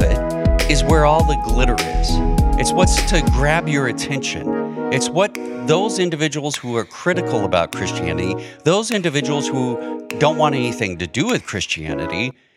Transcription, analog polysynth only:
0.00 0.66 B3 loud
0.00 0.66 E4 medium
0.00 0.66 G#4 medium
0.00 0.66 B4 loud
2.08 2.22 B3 medium
2.08 2.22 D#4 medium
2.08 2.23 E4 medium
2.08 2.23 G#4 medium
2.08 2.23 B4 medium
2.38 2.98 A#3 medium
2.38 2.98 C#4 medium
2.38 2.99 D#4 medium
2.38 2.99 G#4 medium
2.38 2.99 A#4 medium
4.46 4.60 A#3 loud
4.46 4.60 C#4 medium
4.46 4.60 D#4 medium
4.46 4.60 G#4 medium
4.46 4.60 A#4 loud
4.76 5.06 B3 medium
4.76 5.06 D#4 medium
4.76 5.06 F#4 medium
4.76 5.06 A#4 medium
5.35 5.96 B3 medium
5.35 5.96 D#4 medium
5.35 5.96 F#4 medium
5.35 5.96 A#4 loud
7.13 7.44 A#2 medium
7.13 7.44 C#4 medium
7.13 7.44 D#4 medium
7.13 7.44 F#4 medium
7.13 7.44 A#4 loud
7.73 8.33 A#2 medium
7.73 8.33 C#4 medium
7.73 8.33 D#4 medium
7.73 8.33 F#4 medium
7.73 8.33 A#4 loud
9.21 9.93 B3 medium
9.21 9.93 D#4 medium
9.21 9.93 G#4 medium
9.21 9.93 A#4 loud
10.10 10.71 B3 medium
10.10 10.71 D#4 medium
10.10 10.71 G#4 medium
10.10 10.71 A#4 loud
11.88 12.19 C#4 medium
11.88 12.19 E4 medium
11.88 12.19 G#4 medium
11.88 12.19 B4 medium

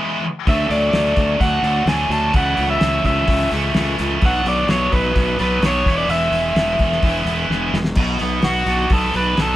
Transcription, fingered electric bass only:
0.47 0.68 D2 medium
0.70 0.91 D2 medium
0.93 1.14 D2 medium
1.17 1.38 D2 medium
1.40 1.61 D2 medium
1.63 1.84 D2 medium
1.86 2.07 D2 medium
2.09 2.30 D2 medium
2.34 2.55 C#2 medium
2.58 2.78 C#2 medium
2.81 3.02 C#2 medium
3.04 3.25 C#2 medium
3.27 3.48 C#2 medium
3.52 3.72 C#2 medium
3.75 3.95 C#2 medium
3.99 4.19 C#2 medium
4.22 4.42 B1 medium
4.45 4.66 B1 medium
4.69 4.89 B1 medium
4.92 5.13 B1 medium
5.16 5.36 B1 medium
5.40 5.60 B1 medium
5.62 5.83 B1 medium
5.86 6.06 E1 medium
6.09 6.29 E1 medium
6.32 6.53 E1 medium
6.56 6.76 E1 medium
6.79 7.00 E1 medium
7.03 7.23 E1 medium
7.26 7.47 E1 medium
7.50 7.71 E1 medium
7.73 7.94 E1 medium
7.96 8.18 B1 medium
8.21 8.42 B1 medium
8.44 8.66 B1 medium
8.66 8.88 B1 medium
8.90 9.12 B1 medium
9.14 9.36 B1 medium
9.38 9.56 B1 medium

